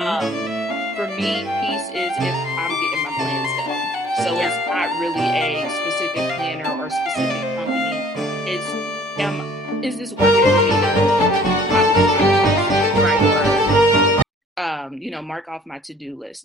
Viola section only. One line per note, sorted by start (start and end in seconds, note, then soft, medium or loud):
0.70 1.07 C#4 soft
1.69 2.07 C#4 medium
2.68 3.06 D#4 soft
3.68 4.05 D4 medium
4.68 5.05 D4 medium
5.67 6.04 D4 medium
6.67 7.04 C4 medium
7.67 8.05 C4 medium
8.68 9.06 A3 soft
9.69 10.07 A3 medium
10.19 10.27 D4 medium
10.45 10.53 D4 medium
10.69 10.77 D4 medium
10.95 11.03 D4 medium
11.20 11.28 D4 medium
11.45 11.53 D4 medium
11.70 11.78 D4 medium
11.94 12.02 D4 medium
12.19 12.27 D4 medium
12.44 12.52 D4 medium
12.70 12.78 D4 medium
12.95 13.03 D4 medium
13.20 13.28 D4 medium
13.46 13.54 D4 medium
13.70 13.78 D4 medium
13.95 14.03 D4 medium